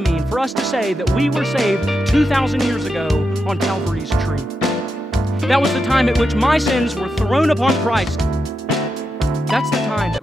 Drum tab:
HH |xxxxx-x-xxx-x-x-|x-x-xxx-x-xxxxxx|xxxxx-x-xxx-x-x-|x-x-xxx-x-xxxx--|
SD |----o-o-----o---|----o-------o---|----o-------o---|----o-------o-o-|
FT |----------------|----------------|----------------|---------------o|
BD |o-------o-------|o-------o-------|o-------o-------|o-------o-------|

HH |xxxxx-x-xxx-x-x-|
SD |----o-------o--o|
FT |----------------|
BD |o-------o-------|